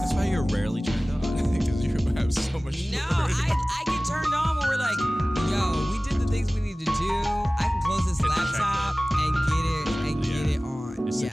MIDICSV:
0, 0, Header, 1, 6, 480
1, 0, Start_track
1, 0, Key_signature, 6, "major"
1, 0, Tempo, 750000
1, 70, Time_signature, 4, 2, 24, 8
1, 7220, End_track
2, 0, Start_track
2, 0, Title_t, "Celesta"
2, 0, Program_c, 0, 8
2, 0, Note_on_c, 0, 78, 76
2, 612, Note_off_c, 0, 78, 0
2, 2242, Note_on_c, 0, 83, 81
2, 2483, Note_off_c, 0, 83, 0
2, 2485, Note_on_c, 0, 85, 85
2, 2721, Note_on_c, 0, 87, 98
2, 2724, Note_off_c, 0, 85, 0
2, 2939, Note_off_c, 0, 87, 0
2, 2967, Note_on_c, 0, 90, 106
2, 3101, Note_off_c, 0, 90, 0
2, 3102, Note_on_c, 0, 89, 95
2, 3200, Note_off_c, 0, 89, 0
2, 3203, Note_on_c, 0, 87, 90
2, 3444, Note_off_c, 0, 87, 0
2, 3446, Note_on_c, 0, 86, 83
2, 3581, Note_off_c, 0, 86, 0
2, 3589, Note_on_c, 0, 85, 81
2, 4033, Note_off_c, 0, 85, 0
2, 4403, Note_on_c, 0, 85, 97
2, 4526, Note_off_c, 0, 85, 0
2, 4540, Note_on_c, 0, 82, 86
2, 4639, Note_off_c, 0, 82, 0
2, 4643, Note_on_c, 0, 80, 86
2, 4884, Note_off_c, 0, 80, 0
2, 4885, Note_on_c, 0, 82, 91
2, 5020, Note_off_c, 0, 82, 0
2, 5024, Note_on_c, 0, 85, 93
2, 5129, Note_off_c, 0, 85, 0
2, 5268, Note_on_c, 0, 87, 100
2, 5363, Note_off_c, 0, 87, 0
2, 5367, Note_on_c, 0, 89, 98
2, 5501, Note_off_c, 0, 89, 0
2, 5503, Note_on_c, 0, 87, 96
2, 5743, Note_off_c, 0, 87, 0
2, 5744, Note_on_c, 0, 85, 93
2, 5841, Note_off_c, 0, 85, 0
2, 5849, Note_on_c, 0, 87, 105
2, 5982, Note_off_c, 0, 87, 0
2, 5989, Note_on_c, 0, 89, 96
2, 6083, Note_off_c, 0, 89, 0
2, 6088, Note_on_c, 0, 85, 93
2, 7220, Note_off_c, 0, 85, 0
2, 7220, End_track
3, 0, Start_track
3, 0, Title_t, "Tine electric piano"
3, 0, Program_c, 1, 4
3, 0, Note_on_c, 1, 53, 72
3, 62, Note_on_c, 1, 56, 60
3, 67, Note_on_c, 1, 58, 59
3, 70, Note_on_c, 1, 61, 56
3, 73, Note_on_c, 1, 63, 56
3, 106, Note_off_c, 1, 53, 0
3, 114, Note_on_c, 1, 53, 70
3, 120, Note_off_c, 1, 63, 0
3, 746, Note_off_c, 1, 56, 0
3, 748, Note_off_c, 1, 58, 0
3, 750, Note_off_c, 1, 61, 0
3, 772, Note_off_c, 1, 53, 0
3, 781, Note_on_c, 1, 56, 88
3, 785, Note_on_c, 1, 58, 76
3, 788, Note_on_c, 1, 61, 81
3, 791, Note_on_c, 1, 65, 95
3, 1465, Note_off_c, 1, 56, 0
3, 1467, Note_off_c, 1, 58, 0
3, 1469, Note_off_c, 1, 61, 0
3, 1470, Note_off_c, 1, 65, 0
3, 3184, Note_on_c, 1, 57, 66
3, 3187, Note_on_c, 1, 59, 59
3, 3192, Note_on_c, 1, 62, 61
3, 3195, Note_on_c, 1, 66, 72
3, 3420, Note_off_c, 1, 57, 0
3, 3422, Note_off_c, 1, 59, 0
3, 3424, Note_off_c, 1, 62, 0
3, 3427, Note_on_c, 1, 57, 70
3, 3428, Note_off_c, 1, 66, 0
3, 3430, Note_on_c, 1, 59, 58
3, 3432, Note_on_c, 1, 62, 64
3, 3436, Note_on_c, 1, 66, 77
3, 3724, Note_off_c, 1, 57, 0
3, 3726, Note_off_c, 1, 59, 0
3, 3726, Note_off_c, 1, 62, 0
3, 3729, Note_off_c, 1, 66, 0
3, 3906, Note_on_c, 1, 56, 65
3, 3908, Note_on_c, 1, 58, 62
3, 3912, Note_on_c, 1, 61, 59
3, 3914, Note_on_c, 1, 65, 75
3, 4087, Note_off_c, 1, 56, 0
3, 4088, Note_off_c, 1, 58, 0
3, 4090, Note_off_c, 1, 61, 0
3, 4091, Note_off_c, 1, 65, 0
3, 6304, Note_on_c, 1, 58, 65
3, 6307, Note_on_c, 1, 61, 61
3, 6311, Note_on_c, 1, 63, 57
3, 6313, Note_on_c, 1, 65, 72
3, 6986, Note_off_c, 1, 58, 0
3, 6988, Note_off_c, 1, 61, 0
3, 6990, Note_off_c, 1, 63, 0
3, 6991, Note_off_c, 1, 65, 0
3, 7024, Note_on_c, 1, 57, 77
3, 7026, Note_on_c, 1, 59, 69
3, 7031, Note_on_c, 1, 62, 67
3, 7033, Note_on_c, 1, 66, 88
3, 7206, Note_off_c, 1, 57, 0
3, 7207, Note_off_c, 1, 59, 0
3, 7210, Note_off_c, 1, 62, 0
3, 7210, Note_off_c, 1, 66, 0
3, 7220, End_track
4, 0, Start_track
4, 0, Title_t, "Upright bass"
4, 0, Program_c, 2, 32
4, 71, Note_on_c, 2, 30, 91
4, 430, Note_off_c, 2, 30, 0
4, 552, Note_on_c, 2, 29, 82
4, 911, Note_off_c, 2, 29, 0
4, 1028, Note_on_c, 2, 30, 93
4, 1485, Note_off_c, 2, 30, 0
4, 1513, Note_on_c, 2, 36, 86
4, 1968, Note_off_c, 2, 36, 0
4, 1993, Note_on_c, 2, 35, 98
4, 2351, Note_off_c, 2, 35, 0
4, 2474, Note_on_c, 2, 34, 86
4, 2832, Note_off_c, 2, 34, 0
4, 2954, Note_on_c, 2, 32, 92
4, 3408, Note_off_c, 2, 32, 0
4, 3431, Note_on_c, 2, 31, 99
4, 3887, Note_off_c, 2, 31, 0
4, 3911, Note_on_c, 2, 30, 106
4, 4270, Note_off_c, 2, 30, 0
4, 4393, Note_on_c, 2, 29, 86
4, 4751, Note_off_c, 2, 29, 0
4, 4867, Note_on_c, 2, 30, 94
4, 5325, Note_off_c, 2, 30, 0
4, 5354, Note_on_c, 2, 36, 82
4, 5809, Note_off_c, 2, 36, 0
4, 5831, Note_on_c, 2, 35, 106
4, 6190, Note_off_c, 2, 35, 0
4, 6312, Note_on_c, 2, 32, 96
4, 6671, Note_off_c, 2, 32, 0
4, 7220, End_track
5, 0, Start_track
5, 0, Title_t, "Muted upright bass strokes"
5, 451, Note_on_c, 9, 29, 47
5, 515, Note_off_c, 9, 29, 0
5, 929, Note_on_c, 9, 29, 48
5, 993, Note_off_c, 9, 29, 0
5, 2374, Note_on_c, 9, 29, 48
5, 2438, Note_off_c, 9, 29, 0
5, 2849, Note_on_c, 9, 29, 46
5, 2913, Note_off_c, 9, 29, 0
5, 4292, Note_on_c, 9, 29, 44
5, 4356, Note_off_c, 9, 29, 0
5, 4770, Note_on_c, 9, 29, 45
5, 4834, Note_off_c, 9, 29, 0
5, 6209, Note_on_c, 9, 29, 47
5, 6273, Note_off_c, 9, 29, 0
5, 6689, Note_on_c, 9, 29, 47
5, 6753, Note_off_c, 9, 29, 0
5, 7220, End_track
6, 0, Start_track
6, 0, Title_t, "Drums"
6, 68, Note_on_c, 9, 82, 60
6, 69, Note_on_c, 9, 42, 85
6, 70, Note_on_c, 9, 36, 109
6, 132, Note_off_c, 9, 82, 0
6, 133, Note_off_c, 9, 42, 0
6, 134, Note_off_c, 9, 36, 0
6, 212, Note_on_c, 9, 82, 47
6, 276, Note_off_c, 9, 82, 0
6, 312, Note_on_c, 9, 42, 67
6, 313, Note_on_c, 9, 64, 63
6, 313, Note_on_c, 9, 82, 46
6, 376, Note_off_c, 9, 42, 0
6, 377, Note_off_c, 9, 64, 0
6, 377, Note_off_c, 9, 82, 0
6, 449, Note_on_c, 9, 82, 44
6, 513, Note_off_c, 9, 82, 0
6, 552, Note_on_c, 9, 42, 82
6, 553, Note_on_c, 9, 82, 57
6, 559, Note_on_c, 9, 38, 112
6, 616, Note_off_c, 9, 42, 0
6, 617, Note_off_c, 9, 82, 0
6, 623, Note_off_c, 9, 38, 0
6, 691, Note_on_c, 9, 63, 58
6, 691, Note_on_c, 9, 82, 44
6, 755, Note_off_c, 9, 63, 0
6, 755, Note_off_c, 9, 82, 0
6, 783, Note_on_c, 9, 64, 67
6, 783, Note_on_c, 9, 82, 46
6, 793, Note_on_c, 9, 42, 73
6, 847, Note_off_c, 9, 64, 0
6, 847, Note_off_c, 9, 82, 0
6, 857, Note_off_c, 9, 42, 0
6, 927, Note_on_c, 9, 36, 81
6, 929, Note_on_c, 9, 82, 52
6, 991, Note_off_c, 9, 36, 0
6, 993, Note_off_c, 9, 82, 0
6, 1024, Note_on_c, 9, 82, 69
6, 1026, Note_on_c, 9, 36, 101
6, 1031, Note_on_c, 9, 42, 94
6, 1088, Note_off_c, 9, 82, 0
6, 1090, Note_off_c, 9, 36, 0
6, 1095, Note_off_c, 9, 42, 0
6, 1169, Note_on_c, 9, 82, 44
6, 1233, Note_off_c, 9, 82, 0
6, 1269, Note_on_c, 9, 82, 44
6, 1270, Note_on_c, 9, 42, 80
6, 1271, Note_on_c, 9, 36, 91
6, 1333, Note_off_c, 9, 82, 0
6, 1334, Note_off_c, 9, 42, 0
6, 1335, Note_off_c, 9, 36, 0
6, 1407, Note_on_c, 9, 36, 94
6, 1407, Note_on_c, 9, 63, 64
6, 1407, Note_on_c, 9, 82, 49
6, 1471, Note_off_c, 9, 36, 0
6, 1471, Note_off_c, 9, 63, 0
6, 1471, Note_off_c, 9, 82, 0
6, 1507, Note_on_c, 9, 82, 55
6, 1509, Note_on_c, 9, 42, 90
6, 1516, Note_on_c, 9, 38, 110
6, 1571, Note_off_c, 9, 82, 0
6, 1573, Note_off_c, 9, 42, 0
6, 1580, Note_off_c, 9, 38, 0
6, 1647, Note_on_c, 9, 63, 55
6, 1647, Note_on_c, 9, 82, 42
6, 1711, Note_off_c, 9, 63, 0
6, 1711, Note_off_c, 9, 82, 0
6, 1751, Note_on_c, 9, 46, 52
6, 1751, Note_on_c, 9, 63, 38
6, 1751, Note_on_c, 9, 64, 55
6, 1751, Note_on_c, 9, 82, 40
6, 1815, Note_off_c, 9, 46, 0
6, 1815, Note_off_c, 9, 63, 0
6, 1815, Note_off_c, 9, 64, 0
6, 1815, Note_off_c, 9, 82, 0
6, 1884, Note_on_c, 9, 82, 39
6, 1948, Note_off_c, 9, 82, 0
6, 1989, Note_on_c, 9, 82, 56
6, 1990, Note_on_c, 9, 42, 86
6, 1991, Note_on_c, 9, 36, 108
6, 2053, Note_off_c, 9, 82, 0
6, 2054, Note_off_c, 9, 42, 0
6, 2055, Note_off_c, 9, 36, 0
6, 2131, Note_on_c, 9, 82, 48
6, 2195, Note_off_c, 9, 82, 0
6, 2227, Note_on_c, 9, 36, 78
6, 2230, Note_on_c, 9, 64, 63
6, 2230, Note_on_c, 9, 82, 45
6, 2232, Note_on_c, 9, 42, 66
6, 2291, Note_off_c, 9, 36, 0
6, 2294, Note_off_c, 9, 64, 0
6, 2294, Note_off_c, 9, 82, 0
6, 2296, Note_off_c, 9, 42, 0
6, 2370, Note_on_c, 9, 82, 49
6, 2434, Note_off_c, 9, 82, 0
6, 2470, Note_on_c, 9, 42, 85
6, 2473, Note_on_c, 9, 82, 59
6, 2477, Note_on_c, 9, 38, 110
6, 2534, Note_off_c, 9, 42, 0
6, 2537, Note_off_c, 9, 82, 0
6, 2541, Note_off_c, 9, 38, 0
6, 2611, Note_on_c, 9, 63, 59
6, 2611, Note_on_c, 9, 82, 42
6, 2675, Note_off_c, 9, 63, 0
6, 2675, Note_off_c, 9, 82, 0
6, 2706, Note_on_c, 9, 64, 63
6, 2706, Note_on_c, 9, 82, 48
6, 2713, Note_on_c, 9, 42, 76
6, 2770, Note_off_c, 9, 64, 0
6, 2770, Note_off_c, 9, 82, 0
6, 2777, Note_off_c, 9, 42, 0
6, 2848, Note_on_c, 9, 36, 80
6, 2851, Note_on_c, 9, 82, 51
6, 2912, Note_off_c, 9, 36, 0
6, 2915, Note_off_c, 9, 82, 0
6, 2947, Note_on_c, 9, 82, 69
6, 2951, Note_on_c, 9, 42, 93
6, 3011, Note_off_c, 9, 82, 0
6, 3015, Note_off_c, 9, 42, 0
6, 3092, Note_on_c, 9, 82, 45
6, 3156, Note_off_c, 9, 82, 0
6, 3191, Note_on_c, 9, 42, 76
6, 3191, Note_on_c, 9, 82, 43
6, 3255, Note_off_c, 9, 42, 0
6, 3255, Note_off_c, 9, 82, 0
6, 3326, Note_on_c, 9, 36, 95
6, 3326, Note_on_c, 9, 63, 71
6, 3326, Note_on_c, 9, 82, 44
6, 3390, Note_off_c, 9, 36, 0
6, 3390, Note_off_c, 9, 63, 0
6, 3390, Note_off_c, 9, 82, 0
6, 3428, Note_on_c, 9, 42, 88
6, 3428, Note_on_c, 9, 82, 53
6, 3435, Note_on_c, 9, 38, 109
6, 3492, Note_off_c, 9, 42, 0
6, 3492, Note_off_c, 9, 82, 0
6, 3499, Note_off_c, 9, 38, 0
6, 3568, Note_on_c, 9, 63, 59
6, 3568, Note_on_c, 9, 82, 43
6, 3570, Note_on_c, 9, 36, 92
6, 3632, Note_off_c, 9, 63, 0
6, 3632, Note_off_c, 9, 82, 0
6, 3634, Note_off_c, 9, 36, 0
6, 3669, Note_on_c, 9, 46, 56
6, 3672, Note_on_c, 9, 63, 38
6, 3672, Note_on_c, 9, 64, 56
6, 3672, Note_on_c, 9, 82, 39
6, 3733, Note_off_c, 9, 46, 0
6, 3736, Note_off_c, 9, 63, 0
6, 3736, Note_off_c, 9, 64, 0
6, 3736, Note_off_c, 9, 82, 0
6, 3802, Note_on_c, 9, 82, 39
6, 3866, Note_off_c, 9, 82, 0
6, 3905, Note_on_c, 9, 82, 58
6, 3908, Note_on_c, 9, 42, 90
6, 3909, Note_on_c, 9, 36, 107
6, 3969, Note_off_c, 9, 82, 0
6, 3972, Note_off_c, 9, 42, 0
6, 3973, Note_off_c, 9, 36, 0
6, 4048, Note_on_c, 9, 82, 49
6, 4112, Note_off_c, 9, 82, 0
6, 4149, Note_on_c, 9, 42, 65
6, 4150, Note_on_c, 9, 64, 64
6, 4150, Note_on_c, 9, 82, 45
6, 4213, Note_off_c, 9, 42, 0
6, 4214, Note_off_c, 9, 64, 0
6, 4214, Note_off_c, 9, 82, 0
6, 4289, Note_on_c, 9, 82, 48
6, 4353, Note_off_c, 9, 82, 0
6, 4390, Note_on_c, 9, 42, 83
6, 4391, Note_on_c, 9, 82, 63
6, 4397, Note_on_c, 9, 38, 116
6, 4454, Note_off_c, 9, 42, 0
6, 4455, Note_off_c, 9, 82, 0
6, 4461, Note_off_c, 9, 38, 0
6, 4529, Note_on_c, 9, 63, 58
6, 4529, Note_on_c, 9, 82, 41
6, 4593, Note_off_c, 9, 63, 0
6, 4593, Note_off_c, 9, 82, 0
6, 4625, Note_on_c, 9, 64, 67
6, 4625, Note_on_c, 9, 82, 49
6, 4633, Note_on_c, 9, 42, 74
6, 4689, Note_off_c, 9, 64, 0
6, 4689, Note_off_c, 9, 82, 0
6, 4697, Note_off_c, 9, 42, 0
6, 4767, Note_on_c, 9, 36, 78
6, 4770, Note_on_c, 9, 82, 52
6, 4831, Note_off_c, 9, 36, 0
6, 4834, Note_off_c, 9, 82, 0
6, 4866, Note_on_c, 9, 36, 100
6, 4866, Note_on_c, 9, 82, 66
6, 4870, Note_on_c, 9, 42, 89
6, 4930, Note_off_c, 9, 36, 0
6, 4930, Note_off_c, 9, 82, 0
6, 4934, Note_off_c, 9, 42, 0
6, 5011, Note_on_c, 9, 82, 41
6, 5075, Note_off_c, 9, 82, 0
6, 5110, Note_on_c, 9, 36, 96
6, 5110, Note_on_c, 9, 42, 85
6, 5110, Note_on_c, 9, 82, 44
6, 5174, Note_off_c, 9, 36, 0
6, 5174, Note_off_c, 9, 42, 0
6, 5174, Note_off_c, 9, 82, 0
6, 5247, Note_on_c, 9, 36, 92
6, 5249, Note_on_c, 9, 63, 71
6, 5249, Note_on_c, 9, 82, 46
6, 5311, Note_off_c, 9, 36, 0
6, 5313, Note_off_c, 9, 63, 0
6, 5313, Note_off_c, 9, 82, 0
6, 5349, Note_on_c, 9, 42, 89
6, 5349, Note_on_c, 9, 82, 56
6, 5356, Note_on_c, 9, 38, 112
6, 5413, Note_off_c, 9, 42, 0
6, 5413, Note_off_c, 9, 82, 0
6, 5420, Note_off_c, 9, 38, 0
6, 5492, Note_on_c, 9, 63, 59
6, 5492, Note_on_c, 9, 82, 39
6, 5556, Note_off_c, 9, 63, 0
6, 5556, Note_off_c, 9, 82, 0
6, 5590, Note_on_c, 9, 63, 39
6, 5590, Note_on_c, 9, 64, 52
6, 5590, Note_on_c, 9, 82, 41
6, 5591, Note_on_c, 9, 46, 59
6, 5654, Note_off_c, 9, 63, 0
6, 5654, Note_off_c, 9, 64, 0
6, 5654, Note_off_c, 9, 82, 0
6, 5655, Note_off_c, 9, 46, 0
6, 5724, Note_on_c, 9, 82, 38
6, 5788, Note_off_c, 9, 82, 0
6, 5828, Note_on_c, 9, 82, 59
6, 5829, Note_on_c, 9, 36, 113
6, 5829, Note_on_c, 9, 42, 83
6, 5892, Note_off_c, 9, 82, 0
6, 5893, Note_off_c, 9, 36, 0
6, 5893, Note_off_c, 9, 42, 0
6, 5969, Note_on_c, 9, 82, 46
6, 5978, Note_on_c, 9, 38, 36
6, 6033, Note_off_c, 9, 82, 0
6, 6042, Note_off_c, 9, 38, 0
6, 6065, Note_on_c, 9, 36, 80
6, 6068, Note_on_c, 9, 64, 62
6, 6068, Note_on_c, 9, 82, 47
6, 6069, Note_on_c, 9, 42, 64
6, 6129, Note_off_c, 9, 36, 0
6, 6132, Note_off_c, 9, 64, 0
6, 6132, Note_off_c, 9, 82, 0
6, 6133, Note_off_c, 9, 42, 0
6, 6207, Note_on_c, 9, 82, 51
6, 6271, Note_off_c, 9, 82, 0
6, 6309, Note_on_c, 9, 42, 86
6, 6310, Note_on_c, 9, 82, 62
6, 6316, Note_on_c, 9, 38, 118
6, 6373, Note_off_c, 9, 42, 0
6, 6374, Note_off_c, 9, 82, 0
6, 6380, Note_off_c, 9, 38, 0
6, 6446, Note_on_c, 9, 63, 61
6, 6446, Note_on_c, 9, 82, 44
6, 6510, Note_off_c, 9, 63, 0
6, 6510, Note_off_c, 9, 82, 0
6, 6544, Note_on_c, 9, 64, 70
6, 6544, Note_on_c, 9, 82, 49
6, 6553, Note_on_c, 9, 42, 81
6, 6608, Note_off_c, 9, 64, 0
6, 6608, Note_off_c, 9, 82, 0
6, 6617, Note_off_c, 9, 42, 0
6, 6687, Note_on_c, 9, 36, 80
6, 6687, Note_on_c, 9, 82, 51
6, 6751, Note_off_c, 9, 36, 0
6, 6751, Note_off_c, 9, 82, 0
6, 7220, End_track
0, 0, End_of_file